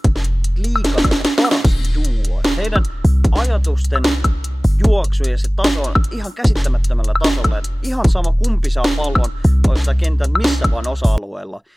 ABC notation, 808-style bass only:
X:1
M:4/4
L:1/8
Q:"Swing 16ths" 1/4=150
K:Cm
V:1 name="808-style bass" clef=bass
F,,,6 z2 | E,,,6- E,,, C,,- | C,,6- C,, G,,,- | G,,,6- G,,, z |
F,,,8 | E,,,6- E,,, C,,- | C,,6- C,, G,,, |]